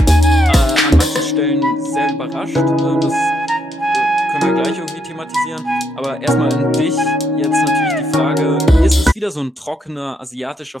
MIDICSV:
0, 0, Header, 1, 6, 480
1, 0, Start_track
1, 0, Tempo, 465116
1, 1279, Time_signature, 4, 2, 24, 8
1, 9416, End_track
2, 0, Start_track
2, 0, Title_t, "Flute"
2, 0, Program_c, 0, 73
2, 75, Note_on_c, 0, 80, 93
2, 202, Note_off_c, 0, 80, 0
2, 234, Note_on_c, 0, 80, 88
2, 558, Note_off_c, 0, 80, 0
2, 1675, Note_on_c, 0, 83, 78
2, 1756, Note_off_c, 0, 83, 0
2, 1999, Note_on_c, 0, 80, 87
2, 2152, Note_off_c, 0, 80, 0
2, 3197, Note_on_c, 0, 80, 84
2, 3563, Note_off_c, 0, 80, 0
2, 3594, Note_on_c, 0, 82, 80
2, 3676, Note_off_c, 0, 82, 0
2, 3918, Note_on_c, 0, 80, 89
2, 4605, Note_off_c, 0, 80, 0
2, 5515, Note_on_c, 0, 83, 81
2, 5596, Note_off_c, 0, 83, 0
2, 5839, Note_on_c, 0, 80, 89
2, 5992, Note_off_c, 0, 80, 0
2, 7196, Note_on_c, 0, 80, 81
2, 7249, Note_off_c, 0, 80, 0
2, 7278, Note_on_c, 0, 80, 72
2, 7378, Note_off_c, 0, 80, 0
2, 7758, Note_on_c, 0, 80, 88
2, 7884, Note_off_c, 0, 80, 0
2, 7915, Note_on_c, 0, 80, 91
2, 8238, Note_off_c, 0, 80, 0
2, 9355, Note_on_c, 0, 83, 88
2, 9416, Note_off_c, 0, 83, 0
2, 9416, End_track
3, 0, Start_track
3, 0, Title_t, "Ambient pad"
3, 0, Program_c, 1, 92
3, 0, Note_on_c, 1, 63, 97
3, 0, Note_on_c, 1, 73, 80
3, 0, Note_on_c, 1, 82, 77
3, 144, Note_off_c, 1, 82, 0
3, 249, Note_on_c, 1, 78, 96
3, 1277, Note_on_c, 1, 64, 91
3, 1278, Note_off_c, 1, 63, 0
3, 1986, Note_on_c, 1, 75, 87
3, 2060, Note_off_c, 1, 78, 0
3, 3197, Note_off_c, 1, 75, 0
3, 3200, Note_on_c, 1, 66, 74
3, 3446, Note_on_c, 1, 76, 89
3, 3885, Note_off_c, 1, 64, 0
3, 3885, Note_off_c, 1, 73, 0
3, 3966, Note_on_c, 1, 82, 85
3, 4878, Note_off_c, 1, 76, 0
3, 4881, Note_on_c, 1, 59, 80
3, 5109, Note_on_c, 1, 63, 75
3, 5378, Note_on_c, 1, 73, 87
3, 5773, Note_off_c, 1, 66, 0
3, 7040, Note_off_c, 1, 59, 0
3, 7197, Note_on_c, 1, 78, 93
3, 7758, Note_off_c, 1, 82, 0
3, 8957, Note_on_c, 1, 64, 85
3, 8959, Note_off_c, 1, 63, 0
3, 9416, Note_off_c, 1, 64, 0
3, 9416, Note_off_c, 1, 73, 0
3, 9416, Note_off_c, 1, 78, 0
3, 9416, End_track
4, 0, Start_track
4, 0, Title_t, "Synth stab"
4, 0, Program_c, 2, 62
4, 2634, Note_on_c, 2, 63, 69
4, 2635, Note_on_c, 2, 49, 78
4, 2635, Note_on_c, 2, 64, 69
4, 2635, Note_on_c, 2, 68, 70
4, 2635, Note_on_c, 2, 71, 84
4, 3188, Note_off_c, 2, 49, 0
4, 3188, Note_off_c, 2, 63, 0
4, 3188, Note_off_c, 2, 64, 0
4, 3188, Note_off_c, 2, 68, 0
4, 3188, Note_off_c, 2, 71, 0
4, 4556, Note_on_c, 2, 64, 67
4, 4556, Note_on_c, 2, 68, 72
4, 4556, Note_on_c, 2, 70, 87
4, 4557, Note_on_c, 2, 54, 79
4, 4869, Note_off_c, 2, 54, 0
4, 4869, Note_off_c, 2, 64, 0
4, 4869, Note_off_c, 2, 68, 0
4, 4869, Note_off_c, 2, 70, 0
4, 6475, Note_on_c, 2, 47, 76
4, 6475, Note_on_c, 2, 61, 75
4, 6475, Note_on_c, 2, 66, 70
4, 6475, Note_on_c, 2, 70, 86
4, 6476, Note_on_c, 2, 63, 75
4, 7029, Note_off_c, 2, 47, 0
4, 7029, Note_off_c, 2, 61, 0
4, 7029, Note_off_c, 2, 63, 0
4, 7029, Note_off_c, 2, 66, 0
4, 7029, Note_off_c, 2, 70, 0
4, 8395, Note_on_c, 2, 51, 76
4, 8395, Note_on_c, 2, 61, 72
4, 8395, Note_on_c, 2, 70, 89
4, 8396, Note_on_c, 2, 66, 72
4, 8948, Note_off_c, 2, 61, 0
4, 8948, Note_off_c, 2, 70, 0
4, 8949, Note_off_c, 2, 51, 0
4, 8949, Note_off_c, 2, 66, 0
4, 8959, Note_on_c, 2, 64, 85
4, 8959, Note_on_c, 2, 71, 98
4, 8960, Note_on_c, 2, 63, 87
4, 9130, Note_off_c, 2, 63, 0
4, 9130, Note_off_c, 2, 64, 0
4, 9130, Note_off_c, 2, 71, 0
4, 9416, End_track
5, 0, Start_track
5, 0, Title_t, "FM bass"
5, 0, Program_c, 3, 39
5, 76, Note_on_c, 3, 39, 83
5, 520, Note_off_c, 3, 39, 0
5, 954, Note_on_c, 3, 39, 77
5, 1014, Note_off_c, 3, 39, 0
5, 8959, Note_on_c, 3, 37, 95
5, 9285, Note_off_c, 3, 37, 0
5, 9355, Note_on_c, 3, 37, 82
5, 9415, Note_off_c, 3, 37, 0
5, 9416, End_track
6, 0, Start_track
6, 0, Title_t, "Drums"
6, 77, Note_on_c, 9, 46, 111
6, 81, Note_on_c, 9, 54, 90
6, 180, Note_off_c, 9, 46, 0
6, 184, Note_off_c, 9, 54, 0
6, 233, Note_on_c, 9, 42, 67
6, 239, Note_on_c, 9, 54, 47
6, 324, Note_off_c, 9, 54, 0
6, 324, Note_on_c, 9, 54, 35
6, 337, Note_off_c, 9, 42, 0
6, 427, Note_off_c, 9, 54, 0
6, 473, Note_on_c, 9, 42, 38
6, 552, Note_on_c, 9, 54, 86
6, 557, Note_on_c, 9, 36, 105
6, 557, Note_on_c, 9, 37, 70
6, 557, Note_on_c, 9, 46, 116
6, 576, Note_off_c, 9, 42, 0
6, 655, Note_off_c, 9, 54, 0
6, 660, Note_off_c, 9, 36, 0
6, 660, Note_off_c, 9, 37, 0
6, 660, Note_off_c, 9, 46, 0
6, 712, Note_on_c, 9, 54, 53
6, 714, Note_on_c, 9, 42, 68
6, 797, Note_on_c, 9, 39, 112
6, 798, Note_off_c, 9, 54, 0
6, 798, Note_on_c, 9, 54, 37
6, 817, Note_off_c, 9, 42, 0
6, 900, Note_off_c, 9, 39, 0
6, 901, Note_off_c, 9, 54, 0
6, 954, Note_on_c, 9, 42, 52
6, 1035, Note_on_c, 9, 54, 85
6, 1036, Note_on_c, 9, 37, 62
6, 1036, Note_on_c, 9, 46, 113
6, 1057, Note_off_c, 9, 42, 0
6, 1139, Note_off_c, 9, 37, 0
6, 1139, Note_off_c, 9, 46, 0
6, 1139, Note_off_c, 9, 54, 0
6, 1193, Note_on_c, 9, 37, 75
6, 1193, Note_on_c, 9, 42, 67
6, 1195, Note_on_c, 9, 54, 48
6, 1296, Note_off_c, 9, 37, 0
6, 1296, Note_off_c, 9, 42, 0
6, 1298, Note_off_c, 9, 54, 0
6, 1673, Note_on_c, 9, 42, 59
6, 1776, Note_off_c, 9, 42, 0
6, 1913, Note_on_c, 9, 42, 30
6, 2016, Note_off_c, 9, 42, 0
6, 2154, Note_on_c, 9, 42, 61
6, 2257, Note_off_c, 9, 42, 0
6, 2394, Note_on_c, 9, 42, 33
6, 2497, Note_off_c, 9, 42, 0
6, 2634, Note_on_c, 9, 42, 58
6, 2737, Note_off_c, 9, 42, 0
6, 2875, Note_on_c, 9, 42, 48
6, 2978, Note_off_c, 9, 42, 0
6, 3115, Note_on_c, 9, 42, 64
6, 3218, Note_off_c, 9, 42, 0
6, 3594, Note_on_c, 9, 42, 58
6, 3697, Note_off_c, 9, 42, 0
6, 3834, Note_on_c, 9, 42, 31
6, 3937, Note_off_c, 9, 42, 0
6, 4074, Note_on_c, 9, 42, 57
6, 4177, Note_off_c, 9, 42, 0
6, 4315, Note_on_c, 9, 42, 33
6, 4418, Note_off_c, 9, 42, 0
6, 4555, Note_on_c, 9, 42, 55
6, 4658, Note_off_c, 9, 42, 0
6, 4796, Note_on_c, 9, 42, 46
6, 4899, Note_off_c, 9, 42, 0
6, 5036, Note_on_c, 9, 42, 61
6, 5139, Note_off_c, 9, 42, 0
6, 5515, Note_on_c, 9, 42, 56
6, 5618, Note_off_c, 9, 42, 0
6, 5756, Note_on_c, 9, 42, 32
6, 5859, Note_off_c, 9, 42, 0
6, 5995, Note_on_c, 9, 42, 64
6, 6098, Note_off_c, 9, 42, 0
6, 6236, Note_on_c, 9, 42, 34
6, 6339, Note_off_c, 9, 42, 0
6, 6475, Note_on_c, 9, 42, 58
6, 6579, Note_off_c, 9, 42, 0
6, 6716, Note_on_c, 9, 42, 47
6, 6819, Note_off_c, 9, 42, 0
6, 6957, Note_on_c, 9, 42, 59
6, 7060, Note_off_c, 9, 42, 0
6, 7436, Note_on_c, 9, 42, 59
6, 7539, Note_off_c, 9, 42, 0
6, 7676, Note_on_c, 9, 42, 32
6, 7779, Note_off_c, 9, 42, 0
6, 7915, Note_on_c, 9, 42, 60
6, 8019, Note_off_c, 9, 42, 0
6, 8156, Note_on_c, 9, 42, 32
6, 8259, Note_off_c, 9, 42, 0
6, 8395, Note_on_c, 9, 42, 62
6, 8498, Note_off_c, 9, 42, 0
6, 8637, Note_on_c, 9, 42, 46
6, 8740, Note_off_c, 9, 42, 0
6, 8876, Note_on_c, 9, 42, 64
6, 8954, Note_on_c, 9, 54, 42
6, 8958, Note_on_c, 9, 36, 120
6, 8980, Note_off_c, 9, 42, 0
6, 9057, Note_off_c, 9, 54, 0
6, 9062, Note_off_c, 9, 36, 0
6, 9199, Note_on_c, 9, 54, 93
6, 9200, Note_on_c, 9, 46, 113
6, 9302, Note_off_c, 9, 54, 0
6, 9303, Note_off_c, 9, 46, 0
6, 9354, Note_on_c, 9, 54, 54
6, 9357, Note_on_c, 9, 42, 69
6, 9357, Note_on_c, 9, 76, 81
6, 9416, Note_off_c, 9, 42, 0
6, 9416, Note_off_c, 9, 54, 0
6, 9416, Note_off_c, 9, 76, 0
6, 9416, End_track
0, 0, End_of_file